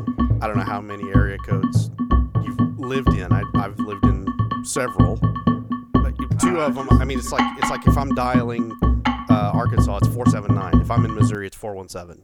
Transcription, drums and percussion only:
0.07 taiko high soft
0.07 high woodblock soft
0.19 taiko medium
0.19 taiko high medium
0.19 high woodblock soft
0.30 taiko low-mid medium
0.43 high woodblock soft
0.55 taiko low-mid medium
0.55 taiko high soft
0.55 high woodblock soft
0.67 taiko high medium
0.67 high woodblock soft
0.90 high woodblock soft
1.03 taiko high soft
1.03 high woodblock soft
1.14 taiko medium
1.14 taiko low-mid medium
1.14 taiko mid medium
1.14 taiko high medium
1.14 high woodblock soft
1.39 high woodblock soft
1.51 taiko low-mid medium
1.51 taiko mid medium
1.51 taiko high soft
1.51 high woodblock soft
1.63 taiko high medium
1.63 high woodblock soft
1.75 taiko low-mid medium
1.75 taiko mid medium
1.98 taiko high medium
1.98 high woodblock soft
2.10 taiko medium
2.10 taiko low-mid medium
2.10 taiko mid medium
2.10 taiko high medium
2.10 high woodblock medium
2.35 taiko low-mid loud
2.35 taiko mid medium
2.35 high woodblock soft
2.46 taiko high soft
2.46 high woodblock soft
2.58 taiko low-mid medium
2.58 taiko mid medium
2.58 taiko high medium
2.58 high woodblock medium
2.83 high woodblock soft
2.95 taiko high soft
2.95 high woodblock soft
3.06 taiko loud
3.06 taiko low-mid loud
3.06 taiko mid loud
3.06 taiko high medium
3.06 high woodblock medium
3.19 taiko high soft
3.30 taiko low-mid medium
3.30 taiko mid medium
3.30 taiko high soft
3.30 high woodblock medium
3.43 taiko high soft
3.43 high woodblock soft
3.54 taiko low-mid loud
3.54 taiko mid medium
3.54 taiko high medium
3.54 high woodblock medium
3.79 taiko high soft
3.79 high woodblock soft
3.92 taiko high soft
3.92 high woodblock soft
4.03 taiko medium
4.03 taiko low-mid medium
4.03 taiko mid loud
4.03 taiko high medium
4.03 high woodblock medium
4.15 taiko high soft
4.27 taiko high medium
4.27 high woodblock soft
4.39 taiko low-mid medium
4.39 taiko mid medium
4.39 taiko high soft
4.39 high woodblock soft
4.51 taiko high medium
4.51 high woodblock medium
4.76 taiko high soft
4.76 high woodblock soft
4.88 taiko high soft
4.88 high woodblock medium
4.99 taiko medium
4.99 taiko low-mid loud
4.99 taiko mid loud
4.99 taiko high medium
4.99 high woodblock medium
5.11 taiko high soft
5.23 taiko low-mid medium
5.23 taiko mid medium
5.23 taiko high soft
5.23 high woodblock medium
5.35 taiko high soft
5.35 high woodblock medium
5.47 taiko low-mid loud
5.47 taiko mid loud
5.47 taiko high medium
5.47 high woodblock medium
5.59 taiko high soft
5.70 taiko high medium
5.70 high woodblock soft
5.83 taiko high soft
5.95 taiko loud
5.95 taiko low-mid medium
5.95 taiko mid loud
5.95 taiko high medium
5.95 high woodblock medium
6.07 taiko high soft
6.19 taiko high medium
6.19 high woodblock soft
6.30 taiko low-mid medium
6.30 taiko mid medium
6.30 taiko high soft
6.43 taiko high medium
6.43 high woodblock medium
6.67 taiko high medium
6.67 high woodblock soft
6.79 taiko high soft
6.79 high woodblock soft
6.91 taiko loud
6.91 taiko low-mid loud
6.91 taiko mid loud
6.91 taiko high medium
6.91 high woodblock medium
7.03 taiko high soft
7.15 taiko high medium
7.15 high woodblock soft
7.26 taiko high soft
7.26 high woodblock soft
7.38 taiko rim medium
7.38 taiko high medium
7.38 high woodblock soft
7.51 taiko high soft
7.63 taiko rim medium
7.63 taiko high medium
7.63 high woodblock soft
7.75 taiko high soft
7.75 high woodblock soft
7.87 taiko loud
7.87 taiko low-mid medium
7.87 taiko mid loud
7.87 taiko high medium
7.87 high woodblock medium
7.99 taiko high soft
8.10 taiko high medium
8.10 high woodblock soft
8.23 taiko high soft
8.34 taiko low-mid medium
8.34 taiko mid medium
8.34 taiko high medium
8.34 high woodblock soft
8.59 taiko high medium
8.59 high woodblock soft
8.70 taiko high soft
8.70 high woodblock soft
8.82 taiko loud
8.82 taiko low-mid loud
8.82 taiko mid loud
8.82 taiko high medium
8.82 high woodblock soft
8.95 taiko high soft
9.05 taiko rim medium
9.05 taiko high medium
9.05 high woodblock soft
9.18 taiko high soft
9.18 high woodblock soft
9.30 taiko low-mid medium
9.30 taiko mid medium
9.30 taiko high medium
9.30 high woodblock medium
9.41 taiko low-mid medium
9.41 taiko mid medium
9.41 taiko high soft
9.53 taiko low-mid medium
9.53 taiko mid medium
9.53 taiko high medium
9.53 high woodblock soft
9.65 taiko low-mid medium
9.65 taiko mid medium
9.65 taiko high soft
9.65 high woodblock soft
9.77 taiko medium
9.77 taiko low-mid medium
9.77 taiko mid loud
9.77 taiko high medium
9.77 high woodblock medium
9.91 taiko high soft
10.02 taiko low-mid loud
10.02 taiko mid medium
10.02 taiko high medium
10.02 high woodblock soft
10.15 taiko high soft
10.26 taiko low-mid medium
10.26 taiko mid medium
10.26 taiko high medium
10.26 high woodblock medium
10.49 taiko low-mid loud
10.49 taiko mid loud
10.49 taiko high medium
10.49 high woodblock soft
10.61 taiko high soft
10.61 high woodblock soft
10.73 taiko loud
10.73 taiko low-mid loud
10.73 taiko mid loud
10.73 taiko high medium
10.73 high woodblock medium
10.86 taiko high soft
10.96 taiko low-mid medium
10.96 taiko mid loud
10.96 taiko high medium
10.96 high woodblock soft
11.09 taiko high soft
11.09 high woodblock soft
11.20 taiko low-mid loud
11.20 taiko mid medium
11.20 taiko high medium
11.20 high woodblock medium

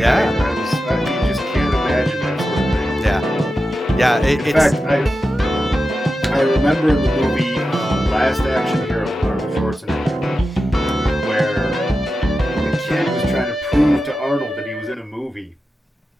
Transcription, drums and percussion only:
0.06 kick medium
0.06 closed hi-hat medium
0.23 closed hi-hat soft
0.39 kick medium
0.39 closed hi-hat medium
0.56 closed hi-hat medium
0.72 snare loud
0.72 closed hi-hat medium
1.05 closed hi-hat medium
1.22 kick medium
1.22 snare soft
1.22 closed hi-hat soft
1.39 closed hi-hat medium
1.56 kick medium
1.56 closed hi-hat soft
1.72 kick medium
1.72 snare soft
1.72 closed hi-hat medium
1.90 closed hi-hat soft
2.06 snare loud
2.06 closed hi-hat medium
2.23 snare soft
2.39 open hi-hat medium
2.56 closed hi-hat medium
2.73 kick loud
2.73 closed hi-hat medium
2.91 closed hi-hat soft
3.06 kick medium
3.06 closed hi-hat medium
3.23 closed hi-hat medium
3.39 snare loud
3.39 closed hi-hat medium
3.56 closed hi-hat soft
3.72 closed hi-hat medium
3.89 kick medium
3.89 snare soft
3.89 closed hi-hat soft
4.06 closed hi-hat medium
4.23 kick medium
4.39 snare soft
4.39 closed hi-hat medium
4.56 snare soft
4.56 closed hi-hat medium
4.72 snare loud
4.72 closed hi-hat medium
5.06 kick medium
5.06 open hi-hat medium
5.23 closed hi-hat medium
5.39 kick medium
5.39 closed hi-hat medium
5.56 closed hi-hat soft
5.72 kick medium
5.72 closed hi-hat medium
5.89 closed hi-hat medium
6.05 snare loud
6.05 closed hi-hat loud
6.22 closed hi-hat soft
6.39 closed hi-hat medium
6.56 kick medium
6.56 snare soft
6.56 closed hi-hat medium
6.72 closed hi-hat medium
6.89 kick medium
7.05 kick medium
7.05 snare soft
7.05 closed hi-hat medium
7.23 closed hi-hat soft
7.39 snare loud
7.39 closed hi-hat medium
7.56 snare soft
7.56 closed hi-hat soft
7.73 open hi-hat medium
7.90 closed hi-hat medium
8.06 kick loud
8.06 closed hi-hat loud
8.39 kick medium
8.39 closed hi-hat medium
8.57 closed hi-hat medium
8.73 snare loud
8.73 closed hi-hat medium
9.06 closed hi-hat medium
9.23 kick medium
9.23 snare soft
9.23 closed hi-hat soft
9.39 closed hi-hat medium
9.73 closed hi-hat medium
9.90 snare soft
9.90 closed hi-hat soft
10.06 snare loud
10.06 closed hi-hat medium
10.23 closed hi-hat soft
10.39 kick medium
10.39 open hi-hat medium
10.56 closed hi-hat medium
10.72 kick medium
10.72 closed hi-hat medium
10.90 closed hi-hat soft
11.06 kick medium
11.06 closed hi-hat medium
11.23 closed hi-hat medium
11.39 snare loud
11.39 closed hi-hat loud
11.56 closed hi-hat soft
11.73 closed hi-hat medium
11.89 kick medium
11.89 snare soft
11.89 closed hi-hat soft
12.06 closed hi-hat medium
12.23 kick medium
12.39 kick medium
12.39 closed hi-hat medium
12.57 closed hi-hat soft
12.73 snare loud
12.73 closed hi-hat medium
12.90 snare soft
12.90 closed hi-hat soft
13.07 open hi-hat medium
13.24 closed hi-hat medium
13.73 kick loud
13.73 snare loud
13.73 crash medium

